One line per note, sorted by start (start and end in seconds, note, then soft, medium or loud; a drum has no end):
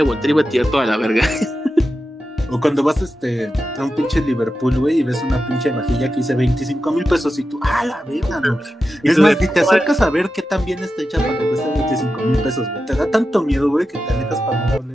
0.00 0.65 A#3 medium
0.00 0.44 A#4 loud
0.00 0.63 D5 soft
0.05 0.45 G#2 medium
0.05 kick medium
0.45 0.64 G2 medium
0.45 0.65 G#4 medium
0.64 1.19 F2 medium
0.64 0.84 C5 medium
0.64 kick medium
0.85 1.03 G#4 medium
1.04 1.62 F4 medium
1.22 1.77 F3 medium
1.22 2.96 D#4 soft
1.22 kick medium
1.80 2.36 C3 medium
1.80 kick medium
2.20 3.41 F4 soft
2.38 2.94 F3 medium
2.38 kick medium
2.96 3.52 F2 medium
2.96 kick medium
3.38 5.30 D#4 soft
3.55 4.11 F3 medium
3.55 3.77 F4 loud
3.55 kick medium
3.78 3.96 G#4 medium
3.97 5.13 C5 medium
4.13 4.69 C3 medium
4.13 kick medium
4.55 5.13 F4 soft
4.71 5.28 F3 medium
4.71 kick medium
5.13 5.32 F4 soft
5.13 5.32 A#4 loud
5.30 5.87 A#2 medium
5.30 5.49 F4 loud
5.30 kick medium
5.51 7.27 F4 medium
5.73 5.93 D4 soft
5.89 6.46 F3 medium
5.89 kick medium
5.93 6.89 D4 soft
6.47 7.04 F3 medium
6.47 kick medium
6.90 7.65 D4 soft
7.06 7.62 F3 medium
7.06 kick medium
7.64 8.20 F2 medium
7.64 8.24 D5 medium
7.64 kick medium
8.06 10.01 A#3 soft
8.23 8.79 F3 medium
8.23 9.20 D5 soft
8.23 kick medium
8.81 9.37 F2 medium
8.81 kick medium
9.21 10.00 D4 soft
9.21 9.41 D5 loud
9.40 9.61 F5 medium
9.40 kick medium
9.62 9.80 D5 medium
9.80 10.00 F5 medium
9.99 10.54 F2 medium
9.99 10.58 C5 loud
9.99 kick medium
10.58 11.13 F3 medium
10.58 10.77 G4 soft
10.58 kick medium
10.77 11.17 A4 soft
11.17 11.72 C3 medium
11.17 11.37 C4 medium
11.17 11.38 A4 loud
11.17 kick medium
11.39 11.58 C4 medium
11.39 11.58 A4 loud
11.58 11.75 F3 medium
11.58 11.77 D#4 loud
11.58 11.77 G4 loud
11.76 11.96 F3 medium
11.76 11.97 D#4 medium
11.76 11.97 G4 medium
11.76 kick medium
11.98 12.17 A3 medium
11.98 12.16 F4 medium
12.18 12.36 A3 medium
12.18 12.36 F4 medium
12.34 12.89 F2 medium
12.34 12.75 F4 loud
12.34 kick medium
12.75 14.78 C4 medium
12.93 13.48 F3 medium
12.93 14.31 A4 soft
12.93 kick medium
13.52 14.07 C3 medium
13.52 kick medium
13.95 14.32 F4 loud
14.10 14.50 A2 medium
14.10 kick medium
14.32 14.50 G4 medium
14.51 14.70 A#2 medium
14.51 14.70 F4 medium
14.68 14.78 C3 medium
14.68 kick medium
14.73 14.78 A4 medium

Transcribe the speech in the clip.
a voltear y voy a tirar toda la verga. O cuando vas este, a un pinche Liverpool, güey, y ves una pinche vajilla que dice 25 mil pesos y tú, ¡ah, la verga, no! Y Es más, y te acercas a ver qué tan bien está hecha para que cueste 25 mil pesos, güey. Te da tanto miedo, güey, que te alejas para no darle